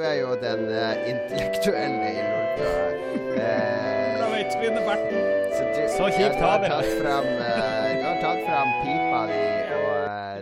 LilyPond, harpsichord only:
<<
  \new Staff \with { instrumentName = "Harpsichord" } { \time 4/4 \key g \major \tempo 4 = 71 r4 <b d' g'>4 r4 <c' fis'>4 | r4 <b d' g'>4 <b d' g'>4 <b d' g'>4 | r4 <c' e' a'>4 r4 <b d' gis'>4 | }
  \new Staff \with { instrumentName = "Harpsichord" } { \clef bass \time 4/4 \key g \major g,8 a,8 b,8 g,8 a,8 b,8 d8 c8 | b,8 c8 b,8 a,8 g,8 a,8 c8 b,8 | a,8 b,8 c8 a,8 b,8 e8 gis8 d8 | }
>>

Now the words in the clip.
er jo den uh, intellektuelle i Lolbua. Eh, La meg tvinne berten! Så, du, Så kjipt ja, du har vi det. fram, eh, Du har tatt fram pipa di Ja. og uh,